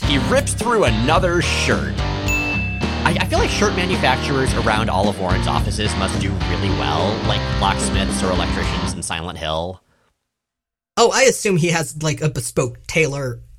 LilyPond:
<<
  \new Staff \with { instrumentName = "Distorted electric guitar" } { \clef bass \time 4/4 \key c \minor \tempo 4 = 108 <c, g, c>8 <c, g,>8 r8 <bes, f bes>8 <c, g,>8 <ees, bes, ees>8 <c, g,>8 <g, d g>8~ | <g, d g>8 <c, g,>8 <ees, bes, ees>8 <c, g,>8 <c, g, c>4 <ees, bes, ees>4 | <c, g, c>8 <c, g,>8 r8 <bes, f bes>8 <c, g,>8 <ees, bes, ees>8 <c, g,>8 <g, d g>8 | <g, d g>4 <c g c'>2 <c, g, c>8 <c, g, c>8 |
r1 | }
  \new Staff \with { instrumentName = "Overdriven electric guitar" } { \clef bass \time 4/4 \key c \minor <c, g, c>8 <c, g,>8 r8 <bes, f bes>8 <c, g,>8 <ees, bes, ees>8 <c, g,>8 <g, d g>8~ | <g, d g>8 <c, g,>8 <ees, bes, ees>8 <c, g,>8 <c, g, c>4 <ees, bes, ees>4 | <c, g, c>8 <c, g,>8 r8 <bes, f bes>8 <c, g,>8 <ees, bes, ees>8 <c, g,>8 <g, d g>8 | <g, d g>4 <c g c'>2 <c, g, c>8 <c, g, c>8 |
r1 | }
  \new Staff \with { instrumentName = "Overdriven electric guitar" } { \clef bass \time 4/4 \key c \minor <c, g, c>8 <c, g,>8 r8 <bes, f bes>8 <c, g,>8 <ees, bes, ees>8 <c, g,>8 <g, d g>8~ | <g, d g>8 <c, g,>8 <ees, bes, ees>8 <c, g,>8 <c, g, c>4 <ees, bes, ees>4 | <c, g, c>8 <c, g,>8 r8 <bes, f bes>8 <c, g,>8 <ees, bes, ees>8 <c, g,>8 <g, d g>8 | <g, d g>4 <c g c'>2 <c, g, c>8 <c, g, c>8 |
r1 | }
  \new Staff \with { instrumentName = "Picked electric bass" } { \clef bass \time 4/4 \key c \minor c,,8 c,,8 r8 bes,,8 c,,8 ees,,8 c,,8 g,,8~ | g,,8 c,,8 ees,,8 c,,8 c,,4 ees,,4 | c,,8 c,,8 r8 bes,,8 c,,8 ees,,8 c,,8 g,,8 | g,,4 c,2 c,,8 c,,8 |
r1 | }
  \new DrumStaff \with { instrumentName = "Drums" } \drummode { \time 4/4 <cymc bd>4 <cymc sn>8 bd8 <cymc bd>4 <cymc sn>8 bd8 | <cymc bd>4 <cymc sn>4 <cymc bd>4 <cymc sn>4 | <cymc bd>4 <cymc sn>8 bd8 <cymc bd>4 <cymc sn>8 bd8 | bd8 sn8 toml8 bd8 sn16 bd16 sn16 sn16 bd16 bd16 <cymc bd>8 |
r4 r4 r4 r4 | }
>>